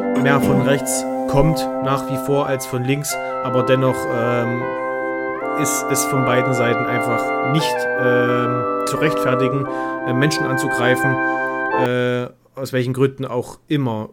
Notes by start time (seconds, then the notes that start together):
Already playing: G2
0.00 B3 B4 D5 F5
0.20 F5
0.38 D5 G5
0.57 B5
0.76 C3 C4 C5 E5
0.95 E5
1.16 G5
1.35 C6
1.53 E5 G5
1.74 E5
1.95 C5
2.14 E5
2.34 G5
2.53 C6
2.73 G5
2.91 E5
3.09 C3 F5
3.30 E5
3.48 E4 G4 C6
3.86 C3 C5
4.23 E4 G4 C6
4.60 C3 B4
4.78 C5
5.01 E4 G4 C6
5.40 C3 D4 A4 F5 D6
5.78 D4 A4 D6
6.15 C3
6.53 D4 A4 D6
6.88 C3
7.25 D4 A4 D6
7.59 B2 A5
7.76 G5
7.95 D4 G4 D6
8.28 B2 E5
8.62 D4 G4 D6
8.94 B2 D5
9.13 E5
9.31 D4 G4 D6
9.65 C3 E4 G4 G5 C6
10.01 E4 G4 C6
10.36 C3
10.70 E4 G4 C6
11.03 C3
11.38 E4 G4 C6
11.71 C3 E4 A4 A5 C6